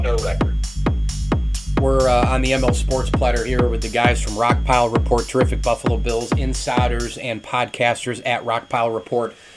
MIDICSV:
0, 0, Header, 1, 3, 480
1, 0, Start_track
1, 0, Tempo, 454545
1, 1871, Time_signature, 4, 2, 24, 8
1, 9681, End_track
2, 0, Start_track
2, 0, Title_t, "Sub bass"
2, 0, Program_c, 0, 38
2, 76, Note_on_c, 0, 31, 76
2, 185, Note_off_c, 0, 31, 0
2, 192, Note_on_c, 0, 31, 97
2, 309, Note_off_c, 0, 31, 0
2, 315, Note_on_c, 0, 31, 81
2, 429, Note_off_c, 0, 31, 0
2, 555, Note_on_c, 0, 31, 73
2, 669, Note_off_c, 0, 31, 0
2, 795, Note_on_c, 0, 31, 82
2, 909, Note_off_c, 0, 31, 0
2, 1035, Note_on_c, 0, 31, 77
2, 1145, Note_off_c, 0, 31, 0
2, 1151, Note_on_c, 0, 31, 100
2, 1269, Note_off_c, 0, 31, 0
2, 1275, Note_on_c, 0, 31, 78
2, 1389, Note_off_c, 0, 31, 0
2, 1516, Note_on_c, 0, 31, 75
2, 1629, Note_off_c, 0, 31, 0
2, 1755, Note_on_c, 0, 31, 81
2, 1869, Note_off_c, 0, 31, 0
2, 1996, Note_on_c, 0, 31, 76
2, 2106, Note_off_c, 0, 31, 0
2, 2112, Note_on_c, 0, 31, 97
2, 2229, Note_off_c, 0, 31, 0
2, 2235, Note_on_c, 0, 31, 80
2, 2349, Note_off_c, 0, 31, 0
2, 2475, Note_on_c, 0, 31, 75
2, 2589, Note_off_c, 0, 31, 0
2, 2715, Note_on_c, 0, 31, 80
2, 2829, Note_off_c, 0, 31, 0
2, 2955, Note_on_c, 0, 31, 74
2, 3065, Note_off_c, 0, 31, 0
2, 3072, Note_on_c, 0, 31, 99
2, 3189, Note_off_c, 0, 31, 0
2, 3195, Note_on_c, 0, 31, 80
2, 3309, Note_off_c, 0, 31, 0
2, 3435, Note_on_c, 0, 31, 75
2, 3549, Note_off_c, 0, 31, 0
2, 3675, Note_on_c, 0, 31, 81
2, 3789, Note_off_c, 0, 31, 0
2, 9681, End_track
3, 0, Start_track
3, 0, Title_t, "Drums"
3, 191, Note_on_c, 9, 46, 105
3, 297, Note_off_c, 9, 46, 0
3, 432, Note_on_c, 9, 36, 121
3, 537, Note_off_c, 9, 36, 0
3, 672, Note_on_c, 9, 46, 105
3, 777, Note_off_c, 9, 46, 0
3, 912, Note_on_c, 9, 36, 118
3, 1017, Note_off_c, 9, 36, 0
3, 1152, Note_on_c, 9, 46, 109
3, 1257, Note_off_c, 9, 46, 0
3, 1392, Note_on_c, 9, 36, 113
3, 1497, Note_off_c, 9, 36, 0
3, 1632, Note_on_c, 9, 46, 106
3, 1738, Note_off_c, 9, 46, 0
3, 1872, Note_on_c, 9, 36, 109
3, 1977, Note_off_c, 9, 36, 0
3, 2112, Note_on_c, 9, 46, 99
3, 2218, Note_off_c, 9, 46, 0
3, 2352, Note_on_c, 9, 36, 115
3, 2457, Note_off_c, 9, 36, 0
3, 2592, Note_on_c, 9, 46, 97
3, 2697, Note_off_c, 9, 46, 0
3, 2716, Note_on_c, 9, 46, 57
3, 2822, Note_off_c, 9, 46, 0
3, 2832, Note_on_c, 9, 36, 111
3, 2937, Note_off_c, 9, 36, 0
3, 3072, Note_on_c, 9, 46, 106
3, 3178, Note_off_c, 9, 46, 0
3, 3312, Note_on_c, 9, 36, 111
3, 3417, Note_off_c, 9, 36, 0
3, 3552, Note_on_c, 9, 46, 99
3, 3658, Note_off_c, 9, 46, 0
3, 3792, Note_on_c, 9, 36, 110
3, 3897, Note_off_c, 9, 36, 0
3, 4032, Note_on_c, 9, 46, 94
3, 4137, Note_off_c, 9, 46, 0
3, 4272, Note_on_c, 9, 36, 113
3, 4377, Note_off_c, 9, 36, 0
3, 4512, Note_on_c, 9, 46, 99
3, 4617, Note_off_c, 9, 46, 0
3, 4751, Note_on_c, 9, 36, 110
3, 4857, Note_off_c, 9, 36, 0
3, 4991, Note_on_c, 9, 46, 100
3, 5097, Note_off_c, 9, 46, 0
3, 5231, Note_on_c, 9, 36, 108
3, 5337, Note_off_c, 9, 36, 0
3, 5471, Note_on_c, 9, 46, 100
3, 5577, Note_off_c, 9, 46, 0
3, 5711, Note_on_c, 9, 36, 109
3, 5817, Note_off_c, 9, 36, 0
3, 5951, Note_on_c, 9, 46, 97
3, 6057, Note_off_c, 9, 46, 0
3, 6191, Note_on_c, 9, 36, 115
3, 6297, Note_off_c, 9, 36, 0
3, 6431, Note_on_c, 9, 46, 98
3, 6537, Note_off_c, 9, 46, 0
3, 6555, Note_on_c, 9, 46, 57
3, 6661, Note_off_c, 9, 46, 0
3, 6671, Note_on_c, 9, 36, 115
3, 6777, Note_off_c, 9, 36, 0
3, 6911, Note_on_c, 9, 46, 102
3, 7017, Note_off_c, 9, 46, 0
3, 7151, Note_on_c, 9, 36, 107
3, 7257, Note_off_c, 9, 36, 0
3, 7392, Note_on_c, 9, 46, 101
3, 7497, Note_off_c, 9, 46, 0
3, 9681, End_track
0, 0, End_of_file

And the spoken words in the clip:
in our record. We're uh, on the ML Sports Platter here with the guys from Rockpile Report, terrific Buffalo Bills insiders and podcasters at Rockpile Report